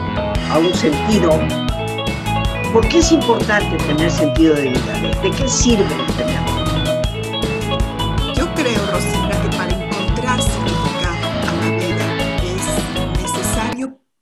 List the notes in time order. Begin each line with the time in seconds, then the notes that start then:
Already playing: G#2 E3 D#4 F#4
0.00 B3 B4
0.07 G#2
0.16 A4 D#5, floor tom
0.35 E2 E3 B3 D#4 G#4 D#5, kick, crash
0.54 D#4 B4, closed hi-hat
0.64 C#5
0.73 G#2 E3, snare, closed hi-hat
0.83 D#5
0.92 E2 G#4 B4, snare, closed hi-hat
1.11 E2 D#4 B4, closed hi-hat
1.22 D#5
1.30 D#2 B2, closed hi-hat
1.41 B4
1.49 B3 D#5, closed hi-hat
1.68 A1 A2 G#4 E5, kick, closed hi-hat
1.79 A4
1.87 E4, closed hi-hat
1.98 C#5
2.07 C#2 E3 A4, snare, closed hi-hat
2.26 A1 G#4, closed hi-hat
2.36 C#5
2.45 A1 E4, kick, closed hi-hat
2.55 B4
2.64 F#2 E3 B4, closed hi-hat
2.83 C#4 A4, kick, closed hi-hat
2.93 C#5
3.02 B1 B2 F#4 E5, kick, closed hi-hat
3.21 E4 B4, snare, closed hi-hat
3.32 C#5
3.40 D#2 E3, snare, closed hi-hat
3.50 D#5
3.60 B1 F#4 G#4, closed hi-hat
3.78 B1 D#3 B4, snare, closed hi-hat
3.89 D#5
3.98 A1 C#3, closed hi-hat
4.08 C#5
4.17 B2 D#5, closed hi-hat
4.36 A1 A2 G#4 E5, kick, closed hi-hat
4.47 A4
4.56 E4, closed hi-hat
4.66 C#5
4.74 C#2 E3 A4, snare, closed hi-hat
4.93 A1 G#4, closed hi-hat
5.04 C#5
5.12 A1 E4, kick, closed hi-hat
5.23 B4
5.31 G#1 E3 B4, snare, closed hi-hat
5.41 kick
5.50 C#4 A4
5.60 C#5, kick
5.68 E1 E2 G#4 D#5, kick, closed hi-hat, crash
5.89 D#4 B4, closed hi-hat
5.99 C#5
6.07 G#1 E3, snare, closed hi-hat
6.18 D#5
6.28 E1 G#4 B4, snare, closed hi-hat
6.46 E1 D#4 B4, snare, closed hi-hat
6.57 D#5
6.65 G#1 B2, snare, closed hi-hat
6.76 B4
6.85 B3 D#5, closed hi-hat
7.03 A1 A2 G#4 E5, kick, closed hi-hat
7.14 A4
7.23 E4, closed hi-hat
7.33 C#5
7.42 C#2 E3 A4, snare, closed hi-hat
7.61 A1 G#4, closed hi-hat
7.71 C#5
7.80 A1 E4, kick, closed hi-hat
7.90 B4
7.98 G#1 E3 B4, closed hi-hat
8.18 C#4 A4, kick, closed hi-hat
8.28 C#5
8.37 B1 B2 E3 A3 E4 E5, kick, closed hi-hat
8.41 F#4
8.56 E4 B4, snare, closed hi-hat
8.65 C#5
8.75 D#2 E3, snare, closed hi-hat
8.84 D#5
8.94 B1 F#4 G#4, closed hi-hat
9.13 B1 E4 B4, closed hi-hat
9.23 D#5
9.32 A1 F#2, closed hi-hat
9.42 C#5
9.52 A3 D#5, snare, closed hi-hat
9.70 A1 A2 G#4 E5, kick, closed hi-hat
9.81 A4
9.90 E4, snare
9.99 C#5
10.08 C#2 E3 A4, kick
10.27 A1 G#4
10.38 C#5
10.46 A1 E4, kick, snare
10.56 B4
10.66 G#1 E3 B4, snare
10.85 C#4 A4, snare
10.95 C#5
11.03 A1 A2 G#4, kick, crash
11.23 E3 A3 C#4 E4 E5, closed hi-hat
11.33 E2 D#5
11.42 E3 A3 C#4 E4 G#4, snare, closed hi-hat
11.52 C#5
11.61 A2 E4 A4, closed hi-hat
11.80 E3 C#5, snare, closed hi-hat
11.90 A2 G#4
12.00 E3 A3 C#4 E4, closed hi-hat
12.10 A4
12.19 A1 E3 A3 C#4 E4 G#4 C#5, snare, closed hi-hat
12.38 G#1 G#2 E3 B3 D#4 F#4 D#5, kick, closed hi-hat
12.48 B4
12.58 E3 G#3 B3 D#4 E4, closed hi-hat
12.67 G#1 D#5
12.76 E3 G#3 B3 E4 F#4 F#5, snare, closed hi-hat
12.96 G#1 D#4 C#5, closed hi-hat
13.06 D#5
13.15 E3, kick, closed hi-hat
13.25 B4
13.33 E3 G#3 B3 E4 D#5, snare, closed hi-hat
13.44 G#2
13.53 E3 G#3 B3 E4 A4 E5, kick, closed hi-hat
13.63 B4